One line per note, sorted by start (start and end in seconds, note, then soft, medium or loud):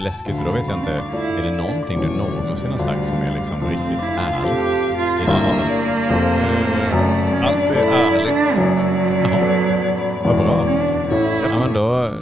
0.00 0.22 D2 medium
0.00 0.22 A3 soft
0.00 0.23 F#4 soft
0.00 0.23 D5 soft
0.00 0.28 A5 medium
0.26 1.92 D2 medium
0.26 1.92 D3 medium
0.26 0.67 A3 medium
0.26 1.42 F5 medium
0.70 0.85 C4 medium
0.84 1.12 D4 medium
1.13 1.92 A3 soft
1.13 1.67 E4 loud
1.13 1.92 F4 soft
1.13 1.92 D5 medium
1.41 1.96 D5 medium
1.68 1.76 D4 medium
1.95 2.76 E1 medium
1.95 2.76 E2 medium
1.95 3.58 G3 loud
1.95 2.75 C#4 soft
1.95 2.75 E4 soft
1.95 2.75 C#5 soft
1.95 2.39 C#5 medium
2.38 2.80 D5 medium
2.79 3.59 D2 medium
2.79 3.59 D3 medium
2.79 3.58 D4 medium
2.79 3.58 F4 soft
2.79 3.58 A4 soft
2.79 3.62 F5 medium
3.61 5.24 F1 medium
3.61 5.24 F2 medium
3.61 4.04 C4 loud
3.61 5.27 F5 medium
4.03 4.18 E4 loud
4.17 4.45 F4 medium
4.43 5.24 C4 medium
4.43 5.24 F4 medium
4.43 4.98 G4 loud
4.43 5.24 A4 medium
4.99 5.26 F4 loud
5.26 6.08 G1 medium
5.26 6.08 G2 medium
5.26 6.06 G3 medium
5.26 6.92 A#3 loud
5.26 6.06 E4 medium
5.26 6.07 A#4 medium
5.26 5.70 E5 medium
5.68 6.10 D5 medium
6.09 6.90 F1 medium
6.09 6.90 F2 medium
6.09 6.88 A3 medium
6.09 6.89 F4 medium
6.09 6.93 C5 medium
6.09 6.89 C5 medium
6.91 8.54 F#1 medium
6.91 8.54 F#2 medium
6.91 7.34 A3 loud
6.91 8.57 D5 loud
7.33 7.48 C#4 loud
7.47 7.75 D4 loud
7.73 8.53 A3 medium
7.73 8.28 E4 loud
7.73 8.54 A4 medium
7.73 8.54 D5 medium
8.29 8.58 D4 loud
8.56 10.21 F#1 medium
8.56 10.21 F#2 medium
8.56 10.22 F#3 loud
8.56 10.21 D5 loud
9.41 10.21 B3 medium
9.41 10.21 A4 medium
9.41 10.21 D5 medium
10.22 11.08 E1 medium
10.22 11.09 E2 medium
10.22 10.69 G#3 loud
10.22 11.07 B3 medium
10.22 11.08 E4 medium
10.22 11.12 D5 medium
10.22 11.08 D5 medium
10.68 10.83 C#4 loud
10.81 11.10 D4 medium
11.10 11.80 A1 medium
11.10 11.80 A2 medium
11.10 11.80 A3 medium
11.10 11.58 E4 loud
11.10 11.80 E4 medium
11.10 11.80 C#5 medium
11.57 11.70 C#4 medium
11.71 11.80 A3 medium